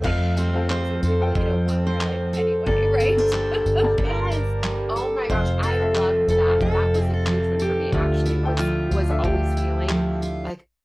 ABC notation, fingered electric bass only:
X:1
M:4/4
L:1/8
Q:"Swing 16ths" 1/4=91
K:F
V:1 name="Fingered electric bass" clef=bass
F,,3 F,, F,,4 | G,,,3 G,,, G,,,4 | F,,,3 F,,, F,,,4 | D,,3 D,, D,,4 |]